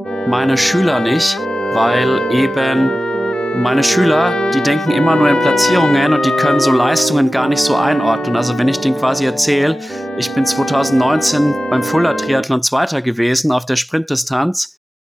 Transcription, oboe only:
X:1
M:6/8
L:1/8
Q:3/8=48
K:Gm
V:1 name="Oboe"
G3 c3 | B2 A G3 | =B3 e2 z | ^F4- F z |
G3 c3 |]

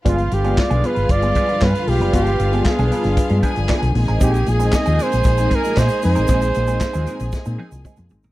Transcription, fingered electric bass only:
X:1
M:4/4
L:1/16
Q:1/4=116
K:Gphr
V:1 name="Fingered electric bass" clef=bass
G,,,2 G,,,2 z =B,,, z G,,, G,,,2 z2 G,, z B,,, ^F,,, | G,,,2 G,,,2 z =B,,, z G,,, z G,, z G,,, z B,,, _B,,, =A,,, | B,,,2 B,,,2 z E,, z B,,, B,,,2 z2 B,, z F,, =A,,, | B,,,2 B,,,2 z E,, z B,,, z B,, z C,, z F,, A,,, =A,,, |]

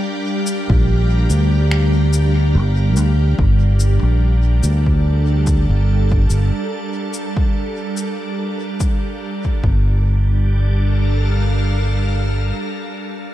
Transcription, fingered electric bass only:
X:1
M:4/4
L:1/16
Q:"Swing 16ths" 1/4=72
K:Gm
V:1 name="Fingered electric bass" clef=bass
z3 B,,,3 D,,6 G,,,2 D,,2 | G,,,3 B,,,3 D,,4- D,, G,,,3 G,,, z | z12 z2 G,,,2- | G,,,12 z4 |]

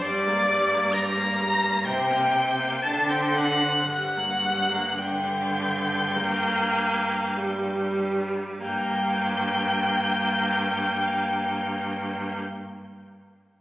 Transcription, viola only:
X:1
M:4/4
L:1/16
Q:1/4=50
K:Gm
V:1 name="Viola"
G, B, G, B, G, B, G, B, C B, C B, D C D C | G, B, G, B, D,4 B,4 G,4 | B,16 |]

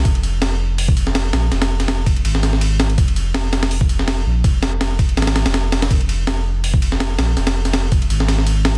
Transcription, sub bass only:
X:1
M:4/4
L:1/16
Q:"Swing 16ths" 1/4=164
K:Fm
V:1 name="Sub bass" clef=bass
F,,,12- F,,,2 B,,,2 | F,,,8 A,,,8 | F,,,12- F,,,2 B,,,2 | F,,,8 A,,,3 F,,,4- F,,, |
F,,,12- F,,,2 B,,,2 | F,,,8 A,,,8 |]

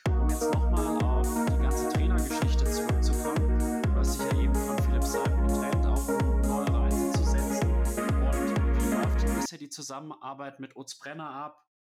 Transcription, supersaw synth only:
X:1
M:4/4
L:1/16
Q:1/4=127
K:Ebm
V:1 name="Supersaw synth"
[B,EG]2 z [B,EB]3 [B,EA]2 [B,EG]3 [B,EB]2 [B,EG]3 | z3 [B,EB]3 [B,EA]2 [EG]3 [B,EB]2 [B,EG]3 | [A,DF]2 z [A,DB]3 [A,DA]2 [DF]3 [A,DB]2 [A,DF]3 | [DF]2 z [A,DB]3 [A,DA]2 [A,DF]2 [A,DF]2 [A,DA] [A,DB]2 [A,DA] |
[A,B,DFB]2 z [A,B,DFe]3 [A,B,DFd]2 [A,B,DFB]3 [A,B,DFe]2 [A,B,DFB]3 |]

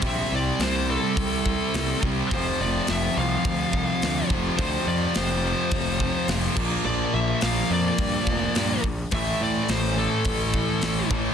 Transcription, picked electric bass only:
X:1
M:4/4
L:1/8
Q:1/4=106
K:F
V:1 name="Picked electric bass" clef=bass
B,,, C,, C,,2 C,,2 C,, C,, | F,,, F,,, F,,, C,, D,, C,, D,, F,,, | D,, F,, F,,,2 F,,,2 F,,, B,,, | B,,, B,,, B,,, F,, G,, F,,, G,, B,,, |
A,,, A,, A,,,2 A,,,2 A,,, A,,, |]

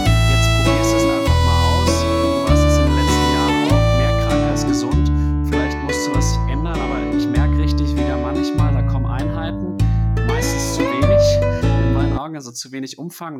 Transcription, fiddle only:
X:1
M:4/4
L:1/8
Q:"Swing" 1/4=99
K:D
V:1 name="Fiddle"
e2 c2 B2 c2 | d B2 A d2 z2 | z8 | z8 |
z8 |]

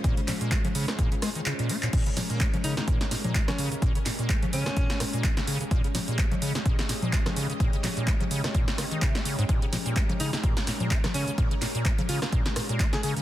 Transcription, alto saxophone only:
X:1
M:4/4
L:1/16
Q:"Swing 16ths" 1/4=127
K:Bbdor
V:1 name="Alto saxophone"
z16 | z6 E E z4 z D z2 | z6 D4 z6 | z16 |
z16 | z6 E E z6 D z | z6 F F z4 z A A z |]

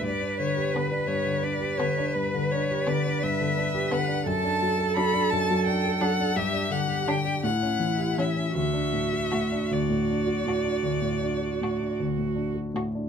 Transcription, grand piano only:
X:1
M:12/8
L:1/16
Q:3/8=56
K:D
V:1 name="Grand piano"
G,, D D, G D, D G,, D, D G D, D G,, D, D G D, D G,, D, D G D, D | F,, D F, A F, D F,, F, D A F, D G,, D D, G D, D A,, C E, G E, C | D,, D A,, F A,, D D,, A,, D F A,, D D,, A,, D F A,, D D,, A,, D F A,, D |]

